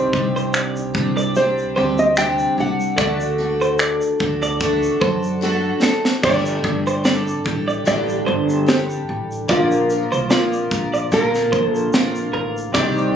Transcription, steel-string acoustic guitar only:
0.00 0.13 C3 medium
0.00 0.13 D#3 medium
0.00 0.13 G3 medium
0.00 0.13 C4 medium
0.00 0.12 D4 medium
0.00 0.12 G4 medium
0.13 0.96 C3 soft
0.13 0.95 D#3 soft
0.13 0.95 G3 medium
0.13 0.95 C4 medium
0.13 0.95 D4 medium
0.13 0.93 G4 medium
0.94 1.35 G3 soft
0.94 1.36 C4 soft
0.94 1.36 D4 medium
0.94 1.35 G4 medium
1.36 1.76 G3 soft
1.36 1.77 C4 medium
1.36 1.76 D4 medium
1.36 1.75 G4 medium
1.76 2.17 G3 soft
1.76 2.17 C4 soft
1.76 2.17 D4 soft
1.76 2.17 G4 medium
2.17 2.58 C3 medium
2.17 2.58 G3 medium
2.17 2.58 C4 medium
2.17 2.58 D4 medium
2.17 2.56 G4 medium
2.57 2.98 G3 soft
2.57 2.98 C4 soft
2.57 2.98 D4 soft
2.57 2.98 G4 soft
2.98 3.39 D3 medium
2.98 3.39 A3 medium
2.98 3.38 D4 medium
2.98 3.38 F#4 medium
2.98 3.37 A4 medium
3.38 5.41 D3 medium
3.38 4.60 A3 medium
3.38 4.22 D4 medium
3.38 4.20 F#4 medium
3.38 4.19 A4 medium
4.20 4.60 D4 soft
4.20 4.61 F#4 medium
4.20 4.61 A4 medium
4.60 5.01 A3 medium
4.60 5.02 D4 medium
4.60 5.01 F#4 medium
4.60 4.99 A4 medium
5.01 5.41 D4 soft
5.01 5.42 F#4 medium
5.01 5.42 A4 medium
5.41 5.82 D3 medium
5.41 5.83 A3 medium
5.41 5.83 D4 medium
5.41 5.83 F#4 medium
5.41 5.82 A4 medium
5.83 6.23 D4 soft
5.83 6.24 F#4 medium
5.83 6.24 A4 medium
6.23 6.64 G2 medium
6.23 6.64 D3 medium
6.23 6.65 G3 medium
6.23 6.64 D4 medium
6.23 6.64 G4 medium
6.23 6.63 A4 medium
6.64 7.03 G3 soft
6.64 7.04 D4 soft
6.64 7.05 G4 soft
6.64 7.05 A4 soft
7.04 7.45 G3 medium
7.04 7.45 D4 medium
7.04 7.45 G4 medium
7.04 7.43 A4 medium
7.44 7.85 G3 soft
7.44 7.85 D4 soft
7.44 7.86 G4 soft
7.44 7.86 A4 medium
7.85 8.67 G2 medium
7.85 9.49 D3 medium
7.85 8.65 G3 medium
7.85 8.67 D4 medium
7.85 8.67 G4 medium
7.85 8.68 A4 medium
8.66 9.48 G3 medium
8.66 9.49 D4 medium
8.66 9.49 G4 medium
8.66 9.50 A4 medium
9.48 9.89 A#2 medium
9.48 9.90 D3 medium
9.48 9.90 F3 medium
9.48 9.90 A#3 medium
9.48 9.90 F4 medium
9.48 9.88 A#4 medium
9.89 10.29 F3 soft
9.89 10.30 A#3 soft
9.89 10.31 F4 soft
9.89 10.30 A#4 soft
10.30 10.71 F3 medium
10.30 10.72 A#3 medium
10.30 10.71 F4 medium
10.30 10.70 A#4 medium
10.71 11.11 F3 soft
10.71 11.12 A#3 soft
10.71 11.12 F4 soft
10.71 11.12 A#4 soft
11.12 11.93 A#2 medium
11.12 12.75 D3 medium
11.12 11.92 F3 medium
11.12 11.93 A#3 medium
11.12 11.94 F4 medium
11.12 11.94 A#4 medium
11.94 12.75 F3 medium
11.94 12.75 A#3 medium
11.94 12.75 F4 medium
11.94 12.76 A#4 medium
12.74 13.15 C3 medium
12.74 13.15 D#3 medium
12.74 13.15 G3 loud
12.74 13.15 C4 medium
12.74 13.15 D4 medium
12.74 13.14 G4 medium

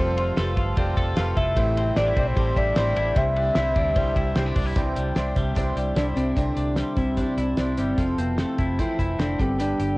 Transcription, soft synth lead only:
0.00 0.35 C5 medium
1.37 1.98 E5 loud
1.97 2.19 D5 loud
2.19 2.28 D5 medium
2.27 2.59 C5 medium
2.57 3.18 D5 loud
3.17 4.36 E5 loud
5.96 6.05 D4 medium
6.16 6.38 C4 medium
6.36 6.97 D4 loud
6.97 7.74 C4 medium
7.78 8.20 C4 medium
8.18 8.39 B3 medium
8.37 8.81 C4 medium
8.79 9.21 E4 loud
9.20 9.41 D4 loud
9.40 9.60 C4 medium
9.61 9.97 D4 loud

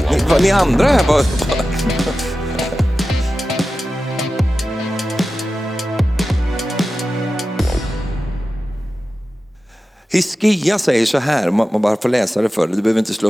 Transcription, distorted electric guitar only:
0.30 0.34 F#4 medium
0.30 0.34 G4 medium
0.30 0.34 E5 loud
0.99 1.04 F#4 medium
0.99 1.04 G4 medium
0.99 1.04 E5 loud
1.50 1.57 G4 medium
1.50 1.57 B4 medium
1.50 1.57 E5 medium
1.90 1.94 G4 medium
1.90 1.94 B4 medium
1.90 1.94 E5 medium
2.59 2.64 G4 medium
2.59 2.64 B4 medium
2.59 2.64 E5 loud
3.10 3.17 G4 medium
3.10 3.17 C5 medium
3.10 3.17 E5 medium
3.50 3.54 G4 medium
3.50 3.54 C5 medium
3.50 3.54 E5 medium
4.19 4.24 G4 medium
4.19 4.24 C5 medium
4.19 4.24 E5 loud

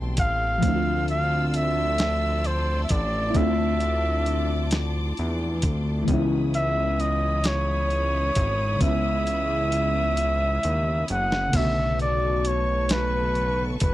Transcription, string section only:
0.00 0.59 A4 medium
0.00 0.58 G5 medium
0.00 0.58 A5 medium
0.00 0.58 C6 medium
0.63 6.04 D5 medium
0.63 6.04 A5 medium
0.63 6.04 C6 medium
0.63 3.33 E6 medium
3.35 6.05 D6 medium
6.08 11.49 E4 medium
6.08 11.50 C#5 medium
6.08 11.50 B5 medium
6.08 11.49 D#6 medium
11.54 13.94 A4 medium
11.54 13.94 B4 medium
11.54 13.94 A5 medium
11.54 13.94 C#6 medium

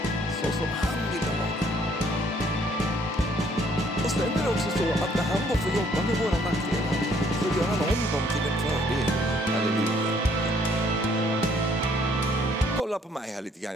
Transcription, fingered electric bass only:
0.04 0.31 A1 medium
0.44 0.71 A1 medium
0.83 1.10 A1 medium
1.22 1.49 A1 medium
1.62 1.88 A1 medium
2.00 2.27 A1 medium
2.40 2.67 A1 medium
2.79 3.06 A1 medium
3.19 3.45 A1 medium
3.58 3.84 A1 medium
3.97 4.24 A1 medium
4.36 4.63 A1 medium
4.76 5.02 A1 medium
5.15 5.41 A1 medium
5.54 5.81 A1 loud
5.93 6.20 A1 medium
6.33 6.59 A1 loud
6.72 6.98 A1 medium
7.11 7.38 A1 medium
7.50 7.77 A1 medium
7.90 8.24 A1 loud
8.29 8.63 A1 medium
8.68 9.36 E1 medium
9.47 10.15 A2 loud
10.25 10.93 A1 loud
11.04 11.38 A2 loud
11.44 11.78 A1 loud
11.83 12.51 C2 medium
12.61 12.80 A1 loud

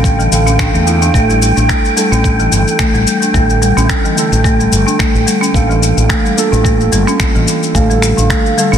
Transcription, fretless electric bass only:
0.00 0.27 A1 medium
0.32 0.68 A1 medium
0.74 1.09 E2 medium
1.14 1.51 A1 medium
1.57 1.66 A1 medium
2.12 2.47 A1 medium
2.52 2.63 G1 medium
2.94 3.04 A1 medium
3.34 3.71 A1 medium
3.77 3.86 A1 medium
4.32 4.67 A1 medium
4.72 4.83 G1 medium
5.15 5.24 A1 medium
5.54 5.91 A1 medium
5.97 6.07 A1 medium
6.52 6.87 A1 medium
6.92 7.04 G1 medium
7.35 7.44 A1 medium
7.75 8.11 A1 medium
8.18 8.27 A1 medium
8.73 8.77 A1 medium

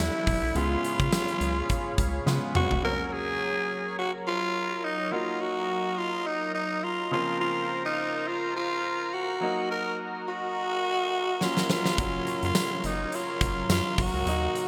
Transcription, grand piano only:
0.00 0.51 D3 medium
0.00 0.52 A3 medium
0.00 0.52 B3 medium
0.00 0.52 E4 medium
0.55 2.23 C#3 medium
0.55 2.24 G#3 medium
0.55 2.24 B3 medium
0.55 0.64 E4 medium
0.64 2.26 F4 medium
2.26 2.84 C#3 medium
2.26 2.84 G#3 medium
2.26 2.84 B3 medium
2.26 2.84 F4 medium
2.83 5.08 F#3 medium
2.83 5.09 A#3 medium
2.83 2.92 C4 medium
2.92 5.13 C#4 medium
5.11 7.08 F#3 medium
5.11 7.09 A#3 medium
5.11 7.09 D#4 medium
7.11 9.37 C#3 medium
7.11 9.37 F3 medium
7.11 9.37 A#3 medium
7.11 9.38 C4 medium
7.11 9.38 F4 medium
9.41 11.37 F#3 medium
9.41 11.38 A#3 medium
9.41 11.38 D#4 medium
11.41 11.96 F#3 medium
11.41 11.97 A#3 medium
11.41 11.99 C#4 medium
11.98 14.23 F#3 medium
11.98 14.23 A#3 medium
11.98 14.24 C#4 medium
14.26 14.68 F#3 medium
14.26 14.68 A#3 medium
14.26 14.68 D#4 medium

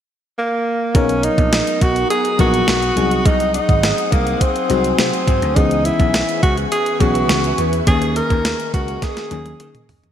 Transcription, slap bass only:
0.95 1.27 B1 loud
1.38 1.60 A#1 medium
1.82 2.03 B1 medium
2.39 2.61 A#1 medium
2.68 2.90 B1 medium
2.97 3.19 C2 loud
3.26 3.58 C2 loud
3.69 3.91 G#1 medium
4.12 4.34 C2 medium
4.70 4.92 C2 medium
4.99 5.10 C3 loud
5.28 5.38 G#2 medium
5.42 5.53 D2 medium
5.56 5.89 C#2 loud
6.00 6.21 B1 medium
6.43 6.65 C#2 medium
7.01 7.22 B1 medium
7.30 7.51 C#2 medium
7.58 7.80 E2 medium
7.87 8.20 D#2 loud
8.30 8.52 D#2 medium
8.74 8.95 C#2 medium
9.31 9.53 D#2 medium
9.60 9.71 D#3 loud
9.89 10.00 D#2 medium
10.03 10.11 E2 medium

